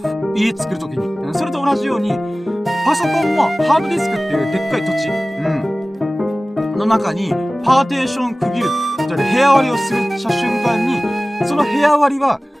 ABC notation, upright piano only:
X:1
M:4/4
L:1/8
Q:1/4=161
K:Eb
V:1 name="Upright piano"
[E,Ee] [G,GB]2 [E,Ee]2 [G,GB] [G,GB] [F,Ff]- | [F,Ff] [A,Ac] [A,Ac] [F,Ff]2 [A,AB] [F,Ff]2 | [E,Ee] [G,GB]2 [E,Ee] [G,GB] [G,GB]2 [E,Ee] | [G,GB] [E,E_f]2 [G,GB]2 [E,Ee] [G,GB]2 |
[E,Ee] [A,Ac]2 [E,Ee] [A,Ac] [A,Ac]2 [F,Ff] | [=B,=Bd] [F,Ff]2 [B,Bd]2 [F,Ff] [B,Bd]2 | [E,Ee] [G,FB]2 [E,Ee] [G,GB] [G,GB]2 [F,Ff] | [A,Ac] [F,Ff]2 [A,AB]2 [F,Ff] [A,AB]2 |]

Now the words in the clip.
家作るときに。それと同じように、パソコンもハードディスクっていうでっかい土地、うん。の中に、パーテーション区切る、じゃ部屋割りをするした瞬間に、その部屋割りは、